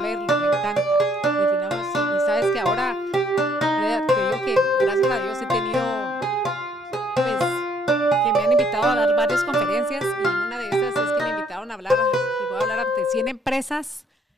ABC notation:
X:1
M:4/4
L:1/8
Q:1/4=127
K:Gphr
V:1 name="Cuban tres"
F D A d A D2 F | D2 G F2 G D E- | E C G c G C2 F | C2 A F2 A C F- |
F D A d A D2 F | D2 G F2 G D E | z2 c =B2 c3 |]